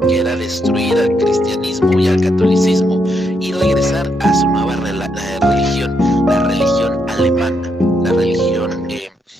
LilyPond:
<<
  \new Staff \with { instrumentName = "Felt piano" } { \time 3/4 \key f \phrygian \tempo 4 = 100 c''4. bes'8 aes'4 | ges'4 a'4 r4 | des''4 aes''2 | f''4. ees''8 des''4 |
c''4. bes'8 c''4 | }
  \new Staff \with { instrumentName = "Felt piano" } { \clef bass \time 3/4 \key f \phrygian f,4 <aes c' f'>2 | ges,4 <ges a des'>2 | des,4 <f aes des'>2 | des,4 <f bes des'>2 |
f,4 <f aes c'>2 | }
>>